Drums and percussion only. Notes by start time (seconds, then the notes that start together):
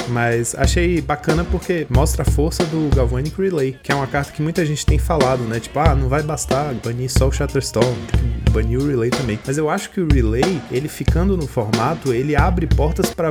0.31 closed hi-hat
0.64 kick, closed hi-hat
0.96 closed hi-hat
1.29 snare, closed hi-hat
1.62 closed hi-hat
1.94 kick, closed hi-hat
2.27 kick, closed hi-hat
2.60 snare, closed hi-hat
2.92 kick, closed hi-hat
3.25 closed hi-hat
3.58 closed hi-hat
3.90 snare, closed hi-hat
4.23 closed hi-hat
4.55 closed hi-hat
4.88 kick, closed hi-hat
5.21 snare, closed hi-hat
5.53 closed hi-hat
5.86 kick, closed hi-hat
6.18 closed hi-hat
6.50 snare, closed hi-hat
6.83 closed hi-hat
7.16 kick, closed hi-hat
7.49 closed hi-hat
7.81 snare, closed hi-hat
8.14 kick, closed hi-hat
8.47 kick, closed hi-hat
8.80 closed hi-hat
9.12 snare, closed hi-hat
9.45 closed hi-hat
9.77 closed hi-hat
10.10 kick, closed hi-hat
10.43 snare, closed hi-hat
10.75 closed hi-hat
11.08 kick, closed hi-hat
11.41 closed hi-hat
11.73 snare, closed hi-hat
12.06 closed hi-hat
12.38 kick, closed hi-hat
12.71 kick, closed hi-hat
13.04 snare, closed hi-hat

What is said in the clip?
Mas achei bacana porque mostra a força do Galvanic Relay, que é uma carta que muita gente tem falado, né? Tipo, ah, não vai bastar banir só o Shatterstorm, tem que banir o Relay também. Mas eu acho que o Relay, ele ficando no formato, ele abre abre portas para